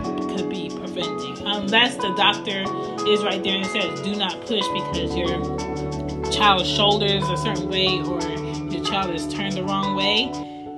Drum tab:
SH |xxxxxxxxxxxxxxxx|xxxxxxxxxxxxxxxx|xxxxxxxxxxxxxxxx|xxxxxxxxxxxxxxxx|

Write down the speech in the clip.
could be preventing. Unless the doctor is right there and says, "Do not push because your child's shoulders a certain way or your child is turned the wrong way."